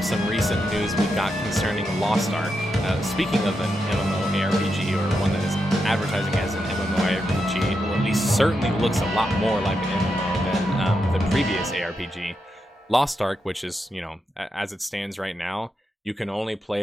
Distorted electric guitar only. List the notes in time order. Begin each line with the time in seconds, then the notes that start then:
Already playing: B1
0.08 muted distorted electric guitar stroke
0.22 B2 F#3 D#4
0.52 B2 F#3 D#4
0.81 B2 F#3 D#4
0.95 B1 F#2 B2 F#3 D#4
1.10 B2 F#3 D#4
1.25 F#2 B2 F#3 D#4
1.41 B2 F#3 D#4
1.54 D2 A2 D3 F#3 A3 D4
1.83 D3 F#3 A3 D4
2.13 D2 A2 D3 F#3 A3 D4
2.28 D3 F#3 A3 D4
2.43 muted distorted electric guitar stroke
2.57 D3 F#3 A3 D4
2.86 D3 F#3 A3 D4
3.17 D3 F#3 A3 D4
3.31 D2 A2 D3 F#3 A3 D4
3.47 D3 F#3 A3 D4
3.61 D3 F#3 A3 D4
3.76 D3 F#3 A3 D4
3.90 G2 D3 G3 B3 D4 G4
4.20 G3 B3 D4 G4
4.49 G2 D3 G3 B3 D4 G4
4.65 G3 B3 D4 G4
4.81 muted distorted electric guitar stroke
4.96 G3 B3 D4 G4
5.26 G3 B3 D4 G4
5.56 G3 B3 D4 G4
5.71 G2 D3 G3 B3 D4 G4
5.86 G3 B3 D4 G4
6.02 G3 B3 D4 G4
6.19 G3 B3 D4 G4
6.32 E2 B2 E3 G3 B3 E4
6.64 E3 G3 B3 E4
6.96 E2 B2 E3 G3 B3 E4
7.13 E3 G3 B3 E4
7.29 muted distorted electric guitar stroke
7.45 E3 G3 B3 E4
7.77 E3 G3 B3 E4
8.11 E3 G3 B3 E4
8.27 E2 B2 E3 G3 B3 E4
8.44 E3 G3 B3 E4
8.62 E3 G3 B3 E4
8.78 E3 G3 B3 E4
8.94 B1 F#2
8.99 B2
11.31 B1 F#2
11.36 B2